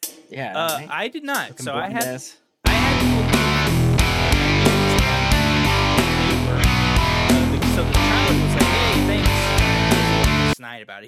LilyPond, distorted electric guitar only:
\new Staff \with { instrumentName = "Distorted electric guitar" } { \clef bass \time 4/4 \key e \phrygian \tempo 4 = 91 r1 | <e, b, e>8 <e, b,>8 <d a d'>8 <e, b,>8 <e, b, e>8 <g, d g>4 <c g c'>8 | <d a d'>8 <g, d g>8 <e, b, e>8 <e, b,>8 <b, fis b>8 <e, b, e>8 <e, b,>8 <e, b,>8 | <g, d g>8 <g, d>8 <f, c f>8 <g, d>8 <g, d g>8 <a, e a>4 <d a d'>8 | }